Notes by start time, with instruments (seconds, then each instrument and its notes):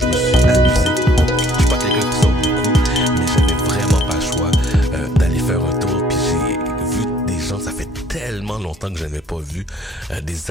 Already playing: ambient pad B2 B3 D#4 G#4, synth texture B4, soft synth lead D#5
0.02 felt piano B3, closed hi-hat
0.13 soft synth lead B4, felt piano B4, closed hi-hat, claves
0.23 felt piano B4
0.34 acid bass B1, felt piano B3, soft synth lead D#5, closed hi-hat, claves
0.36 closed hi-hat
0.39 closed hi-hat
0.42 felt piano B3, kick, closed hi-hat
0.55 felt piano F#4, closed hi-hat
0.65 felt piano B3, claves
0.76 acid bass G#1, felt piano B4, closed hi-hat
0.86 felt piano D#4, closed hi-hat, claves
0.97 felt piano F#4, closed hi-hat
1.02 closed hi-hat
1.07 felt piano F#4, kick
1.18 acid bass D#2, felt piano B3, closed hi-hat, claves
1.28 felt piano B4, closed hi-hat
1.39 closed hi-hat, claves
1.44 closed hi-hat
1.49 closed hi-hat
1.54 closed hi-hat
1.60 kick, closed hi-hat
1.63 closed hi-hat
1.67 closed hi-hat
1.70 closed hi-hat, claves
1.81 closed hi-hat
1.91 claves
2.02 closed hi-hat
2.12 closed hi-hat
2.23 kick, closed hi-hat, claves
2.44 closed hi-hat, claves
2.65 closed hi-hat
2.75 kick, closed hi-hat, claves
2.85 closed hi-hat
2.96 closed hi-hat, claves
2.99 claves
3.01 claves
3.04 closed hi-hat, claves
3.17 closed hi-hat
3.28 closed hi-hat, claves
3.33 claves
3.38 kick, closed hi-hat, claves
3.43 claves
3.49 closed hi-hat, claves
3.59 closed hi-hat
3.66 closed hi-hat
3.69 closed hi-hat
3.73 closed hi-hat
3.80 closed hi-hat
3.83 closed hi-hat
3.85 closed hi-hat
3.88 kick, closed hi-hat
3.90 closed hi-hat
3.93 closed hi-hat
3.98 closed hi-hat, claves
4.11 closed hi-hat
4.22 closed hi-hat
4.27 closed hi-hat
4.32 closed hi-hat, claves
4.38 closed hi-hat
4.53 kick, closed hi-hat, claves
4.64 closed hi-hat
4.67 closed hi-hat
4.71 ambient pad B2, kick, closed hi-hat
4.81 ambient pad B3
4.87 ambient pad D#4
4.93 ambient pad G#4
5.16 kick